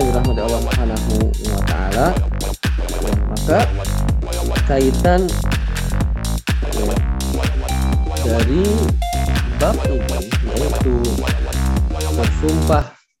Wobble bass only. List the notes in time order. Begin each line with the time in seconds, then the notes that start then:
0.38 A#1
2.06 G1
2.41 G1
2.78 F1
3.50 G2
4.22 A#1
6.62 G1
7.34 C2
8.06 D#2
9.74 C2
10.09 C2
10.46 A#1
11.18 C2
11.90 D#2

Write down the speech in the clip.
yang dirahmati Allah Subhanahu wa taala ya maka kaitan ya dari bab ini yaitu bersumpah